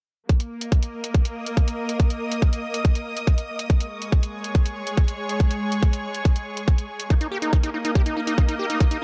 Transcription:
0.29 string section A#3, kick, closed hi-hat
0.40 closed hi-hat
0.49 string section A#4
0.61 string section D#5, closed hi-hat
0.72 kick, closed hi-hat
0.83 closed hi-hat
1.04 closed hi-hat
1.14 kick, closed hi-hat
1.25 closed hi-hat
1.33 string section D#6
1.46 closed hi-hat
1.57 kick, closed hi-hat
1.68 closed hi-hat
1.89 closed hi-hat
2.00 kick, closed hi-hat
2.10 closed hi-hat
2.32 closed hi-hat
2.42 kick, closed hi-hat
2.53 closed hi-hat
2.74 closed hi-hat
2.85 kick, closed hi-hat
2.95 closed hi-hat
3.17 closed hi-hat
3.27 kick, closed hi-hat
3.38 closed hi-hat
3.59 closed hi-hat
3.70 string section G#3, kick, closed hi-hat
3.80 closed hi-hat
3.87 string section C#6
4.02 closed hi-hat
4.06 string section G#4
4.12 kick, closed hi-hat
4.23 closed hi-hat
4.36 string section C#5
4.44 closed hi-hat
4.55 kick, closed hi-hat
4.66 closed hi-hat
4.87 closed hi-hat
4.97 kick, closed hi-hat
5.08 closed hi-hat
5.29 closed hi-hat
5.40 kick, closed hi-hat
5.51 closed hi-hat
5.72 closed hi-hat
5.83 kick, closed hi-hat
5.93 closed hi-hat
6.14 closed hi-hat
6.25 kick, closed hi-hat
6.36 closed hi-hat
6.57 closed hi-hat
6.68 kick, closed hi-hat
6.78 closed hi-hat
7.00 closed hi-hat
7.10 string section A#3, acid bass D#4, kick, closed hi-hat
7.21 acid bass D#4, closed hi-hat
7.32 acid bass G4
7.38 string section A#4
7.42 acid bass D#4, closed hi-hat
7.50 acid bass D#4, string section D#5, kick, closed hi-hat
7.63 acid bass D#4, string section D#6, closed hi-hat
7.74 acid bass D#4
7.85 acid bass D#4, closed hi-hat
7.95 acid bass G4, kick, closed hi-hat
8.06 acid bass D#4, closed hi-hat
8.17 acid bass D#4
8.27 acid bass D#4, closed hi-hat
8.38 acid bass D#4, kick, closed hi-hat
8.49 acid bass D#4, closed hi-hat
8.59 acid bass G4
8.70 acid bass D#4, closed hi-hat
8.80 acid bass D#4, kick, closed hi-hat
8.91 acid bass D#4, closed hi-hat

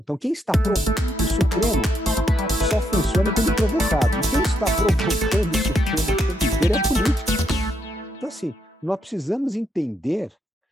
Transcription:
0.54 acid bass A3, synth texture A3 E4, analog synth lead A4, kick, closed hi-hat
0.65 acid bass G3, closed hi-hat
0.76 analog synth bass A1, open hi-hat
0.86 analog synth bass A1, acid bass A3, analog synth lead A4, closed hi-hat
0.97 acid bass B3, kick, clap, closed hi-hat
1.08 acid bass C4, closed hi-hat
1.19 analog synth bass A1, acid bass A3, analog synth lead E4, open hi-hat
1.30 analog synth bass A1, closed hi-hat
1.41 acid bass G3, kick, closed hi-hat
1.52 acid bass G3, analog synth lead A4, clap, closed hi-hat
1.62 analog synth bass A1, acid bass A3, open hi-hat
1.73 analog synth bass A1, acid bass A3, analog synth lead A4, closed hi-hat
1.84 acid bass A3, kick, clap, closed hi-hat
1.95 closed hi-hat
2.06 analog synth bass A1, acid bass A3, analog synth lead C5, open hi-hat
2.17 analog synth bass A1, acid bass A3, closed hi-hat
2.28 acid bass A3, analog synth lead B4, kick, closed hi-hat
2.39 acid bass G3, closed hi-hat
2.49 analog synth bass A1, open hi-hat
2.60 analog synth bass A1, acid bass A3, analog synth lead B4, closed hi-hat
2.71 acid bass B3, kick, clap, closed hi-hat
2.82 acid bass C4, closed hi-hat
2.93 analog synth bass A1, acid bass A3, analog synth lead G4, open hi-hat
3.04 analog synth bass A1, closed hi-hat
3.15 acid bass G3, kick, closed hi-hat
3.26 acid bass G3, analog synth lead B4, closed hi-hat
3.36 analog synth bass A1, acid bass A3, open hi-hat
3.47 analog synth bass A1, acid bass A3, analog synth lead B4, closed hi-hat
3.58 acid bass A3, kick, clap, closed hi-hat
3.69 closed hi-hat
3.80 analog synth bass A1, acid bass A3, analog synth lead D5, open hi-hat
3.91 analog synth bass A1, acid bass A3, closed hi-hat
4.02 acid bass A3, analog synth lead A4, kick, closed hi-hat, shaker
4.12 acid bass G3, closed hi-hat
4.23 analog synth bass A1, open hi-hat, shaker
4.34 analog synth bass A1, acid bass A3, analog synth lead A4, closed hi-hat, shaker
4.45 acid bass B3, kick, clap, closed hi-hat, shaker
4.56 acid bass C4, closed hi-hat
4.67 analog synth bass A1, acid bass A3, analog synth lead E4, open hi-hat, shaker
4.77 analog synth bass A1, closed hi-hat, shaker
4.89 acid bass G3, kick, closed hi-hat, shaker
4.99 acid bass G3, analog synth lead A4, clap, closed hi-hat
5.10 analog synth bass A1, acid bass A3, open hi-hat, shaker
5.20 analog synth bass A1, acid bass A3, analog synth lead A4, closed hi-hat, shaker
5.32 acid bass A3, kick, clap, closed hi-hat, shaker
5.43 closed hi-hat
5.54 analog synth bass A1, acid bass A3, analog synth lead C5, open hi-hat, shaker
5.65 analog synth bass A1, acid bass A3, closed hi-hat, shaker
5.76 acid bass A3, analog synth lead G4, kick, closed hi-hat, shaker
5.86 acid bass G3, closed hi-hat
5.97 analog synth bass A1, open hi-hat, shaker
6.08 analog synth bass A1, acid bass A3, analog synth lead G4, closed hi-hat, shaker
6.19 acid bass B3, kick, clap, closed hi-hat, shaker
6.30 acid bass C4, closed hi-hat
6.41 analog synth bass A1, acid bass A3, analog synth lead E4, open hi-hat, shaker
6.52 analog synth bass A1, closed hi-hat, shaker
6.62 acid bass G3, kick, closed hi-hat, shaker
6.73 acid bass G3, analog synth lead G4, closed hi-hat
6.84 analog synth bass A1, acid bass A3, open hi-hat, shaker
6.95 analog synth bass A1, acid bass A3, analog synth lead A4, closed hi-hat, shaker
7.06 acid bass A3, kick, clap, closed hi-hat, shaker
7.17 closed hi-hat
7.27 analog synth bass G1, acid bass A3, analog synth lead B4, open hi-hat, shaker
7.39 analog synth bass E2, closed hi-hat, shaker
7.49 analog synth bass A1, acid bass A3, analog synth lead A4, snare, floor tom, open hi-hat

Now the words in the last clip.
Então, quem está provo... o Supremo só funciona quando provocado. E quem está provocando o Supremo o tempo inteiro é a política. Então, assim, nós precisamos entender